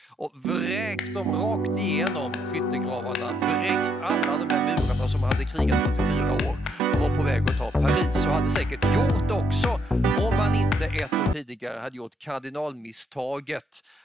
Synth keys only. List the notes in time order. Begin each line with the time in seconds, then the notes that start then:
0.44 G3 B3 D4 F#4
1.26 G3 B3 D4 F#4
3.28 D4 E4
3.42 G3 B3 D4 F#4
3.69 G3 B3 D4 F#4
4.09 G3 B3 D4 E4
4.50 G3 B3 D4 F#4
5.72 G3 B3 D4 F#4
5.99 G3 B3 D4 F#4
6.80 G3 B3 D4 F#4
7.88 G3 B3 D4 F#4
8.15 G3 B3 D4 F#4
8.82 G3 B3 D4 E4
10.04 G3 B3 D4 G4
10.31 G3 B3 D4 G4
11.12 G3 B3 D4 E4